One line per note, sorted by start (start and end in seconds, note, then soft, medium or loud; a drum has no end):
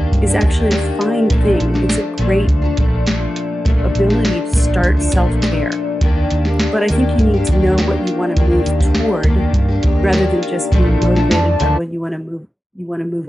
0.00 0.27 D#3 medium
0.00 0.28 A#3 medium
0.00 0.28 D4 medium
0.00 0.25 G4 medium
0.12 0.36 G2 medium
0.12 kick medium
0.12 closed hi-hat medium
0.27 0.41 A#3 soft
0.27 0.43 D4 medium
0.27 0.42 G4 medium
0.41 0.90 D#2 medium
0.41 0.69 D#3 medium
0.41 0.71 A#3 medium
0.41 0.72 D4 medium
0.41 0.73 G4 medium
0.41 kick medium
0.41 closed hi-hat medium
0.71 1.30 D#3 medium
0.71 1.31 A#3 medium
0.71 1.32 D4 medium
0.71 1.32 G4 medium
0.71 snare medium
0.71 closed hi-hat medium
1.01 closed hi-hat medium
1.30 1.54 A#1 medium
1.30 1.75 A#2 medium
1.30 1.75 F3 medium
1.30 1.74 A3 medium
1.30 1.72 D4 medium
1.30 kick loud
1.30 closed hi-hat medium
1.60 1.95 A#1 medium
1.60 closed hi-hat medium
1.74 2.19 F3 soft
1.74 2.19 A3 soft
1.74 2.18 D4 medium
1.74 snare soft
1.89 snare loud
1.89 closed hi-hat medium
2.18 2.43 A#1 medium
2.18 2.63 A#2 medium
2.18 2.64 F3 medium
2.18 2.63 A3 medium
2.18 closed hi-hat medium
2.22 2.61 D4 medium
2.47 2.72 D2 medium
2.47 kick medium
2.47 closed hi-hat medium
2.62 2.77 F3 medium
2.62 2.78 A3 medium
2.62 2.77 D4 medium
2.77 3.25 A#1 medium
2.77 3.05 A#2 medium
2.77 3.06 F3 medium
2.77 3.07 A3 medium
2.77 3.08 D4 medium
2.77 kick medium
2.77 closed hi-hat medium
3.06 3.64 A#2 medium
3.06 3.65 F3 medium
3.06 3.65 A3 medium
3.06 3.67 D4 medium
3.06 snare loud
3.06 closed hi-hat medium
3.36 closed hi-hat medium
3.65 3.90 A#1 loud
3.65 4.10 A#2 medium
3.65 4.10 F3 medium
3.65 4.10 A3 medium
3.65 4.09 D4 medium
3.65 kick loud
3.65 closed hi-hat medium
3.95 4.31 A#1 medium
3.95 closed hi-hat medium
4.10 4.53 F3 soft
4.10 4.54 A3 soft
4.10 4.54 D4 medium
4.10 snare soft
4.25 snare loud
4.25 closed hi-hat medium
4.53 4.83 A#1 medium
4.53 4.98 A#2 medium
4.53 4.98 F3 medium
4.53 4.97 A3 medium
4.53 4.96 D4 medium
4.53 kick medium
4.53 closed hi-hat medium
4.83 5.07 D2 medium
4.83 kick medium
4.83 closed hi-hat medium
4.97 5.11 F3 medium
4.97 5.13 A3 medium
4.97 5.12 D4 medium
5.12 5.60 A#1 medium
5.12 5.40 A#2 medium
5.12 5.41 F3 medium
5.12 5.43 A3 medium
5.12 5.43 D4 medium
5.12 kick medium
5.12 closed hi-hat medium
5.41 6.01 A#2 medium
5.41 6.01 F3 medium
5.41 6.02 A3 medium
5.41 6.02 D4 medium
5.41 snare medium
5.41 closed hi-hat medium
5.72 closed hi-hat medium
6.01 6.25 D#2 medium
6.01 6.46 D#3 medium
6.01 6.46 A#3 medium
6.01 6.46 D4 medium
6.01 6.44 G4 medium
6.01 kick loud
6.01 closed hi-hat medium
6.31 6.67 D#2 medium
6.31 closed hi-hat medium
6.45 6.90 A#3 soft
6.45 6.90 D4 soft
6.45 6.90 G4 medium
6.45 snare soft
6.60 snare loud
6.60 closed hi-hat medium
6.88 7.13 D#2 medium
6.88 7.34 D#3 medium
6.88 7.34 A#3 medium
6.88 7.35 D4 medium
6.88 closed hi-hat medium
6.93 7.32 G4 medium
7.18 7.42 G2 medium
7.18 kick medium
7.18 closed hi-hat medium
7.34 7.49 A#3 soft
7.34 7.49 D4 medium
7.34 7.48 G4 medium
7.47 7.96 D#2 medium
7.47 7.77 D#3 medium
7.47 7.78 A#3 medium
7.47 kick medium
7.47 closed hi-hat medium
7.51 7.79 D4 medium
7.51 7.80 G4 medium
7.78 8.35 D#3 medium
7.78 8.37 A#3 medium
7.78 8.38 D4 medium
7.78 8.38 G4 medium
7.78 snare medium
7.78 closed hi-hat medium
8.07 closed hi-hat medium
8.37 8.60 D#2 medium
8.37 8.81 D#3 medium
8.37 8.81 A#3 medium
8.37 8.81 D4 medium
8.37 8.79 G4 medium
8.37 kick medium
8.37 closed hi-hat medium
8.66 9.01 D#2 medium
8.66 closed hi-hat medium
8.80 9.24 A#3 soft
8.80 9.25 D4 medium
8.80 9.24 G4 medium
8.80 kick medium
8.80 closed hi-hat soft
8.95 snare loud
8.95 closed hi-hat medium
9.23 9.48 D#2 medium
9.23 9.69 D#3 medium
9.23 9.69 A#3 medium
9.23 9.69 D4 medium
9.23 kick medium
9.23 closed hi-hat medium
9.28 9.67 G4 medium
9.53 9.77 G2 medium
9.53 kick medium
9.53 closed hi-hat medium
9.68 9.83 A#3 soft
9.68 9.84 D4 medium
9.68 9.83 G4 medium
9.83 10.31 D#2 medium
9.83 10.11 D#3 medium
9.83 10.13 A#3 medium
9.83 10.14 D4 medium
9.83 10.14 G4 medium
9.83 kick medium
9.83 closed hi-hat medium
10.12 10.72 D#3 medium
10.12 10.73 A#3 medium
10.12 10.74 D4 medium
10.12 10.73 G4 medium
10.12 snare medium
10.12 closed hi-hat medium
10.43 closed hi-hat medium
10.72 10.96 A#1 loud
10.72 11.16 A#2 medium
10.72 11.16 F3 medium
10.72 11.16 A3 medium
10.72 11.14 D4 medium
10.72 11.80 F4 medium
10.72 11.80 D5 medium
10.72 11.80 A5 medium
10.72 kick loud
10.72 closed hi-hat medium
11.02 11.25 A#1 medium
11.02 closed hi-hat medium
11.15 11.59 F3 soft
11.15 11.60 A3 medium
11.15 11.60 D4 medium
11.15 snare soft
11.31 11.54 F2 medium
11.31 snare loud
11.31 closed hi-hat loud
11.59 11.80 D2 medium
11.59 11.80 A#2 medium
11.59 11.80 F3 medium
11.59 11.80 A3 medium
11.59 11.80 D4 medium
11.59 closed hi-hat medium